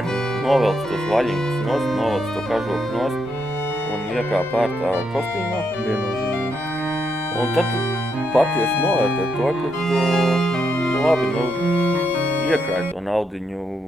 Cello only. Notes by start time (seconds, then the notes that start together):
0.05 B2
0.45 D3
0.86 D#3
1.25 D3
1.65 C3
2.07 G#2
2.47 A#2
2.88 C3
3.28 D3
3.70 D#3
4.11 D3
4.52 C3
4.93 A#2
5.33 G#2
5.73 A#2
6.14 C3
6.54 D#3
7.34 A#2
8.13 C3
8.33 D#3
8.73 D3
8.93 C3
9.33 D3
9.53 D#3
9.73 F3
10.53 C3
11.33 C#3
11.53 F3
11.94 D#3
12.14 C#3
12.55 D#3
12.75 F3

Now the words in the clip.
novelc tos vaļinkus nost, novelc to kažoku nost un iekāp ērtā kostīmā. Viennozīmīgi. Un tad tu patiesi novērtē to, ka, uh, nu, labi, nu, iekrāj to naudu.